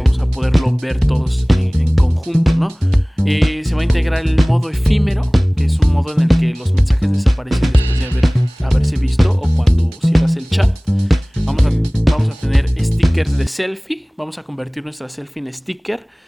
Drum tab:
CC |----------------|----------------|----------------|----------------|
HH |xxxx-xxxxxxx-xxx|xxxx--xxx-xx--xx|xxxx--xxx-xx--xx|x-xx--oxxxxx----|
SD |----o-------o---|----o-------o---|----o-------o---|----o-------o-oo|
BD |o---o---o---o---|o---o---o---o---|o---o---o---o---|o---o---oo--o---|

CC |x---------------|----------------|----------------|
HH |-xxx-xoxxxxx-xox|xxxx-xoxxxxx-xox|xxxx-xoxxxxx-xox|
SD |----oo------o---|----o-------o---|----oo------o---|
BD |o---o---o---o---|o---o---o---o---|o---o---o---o---|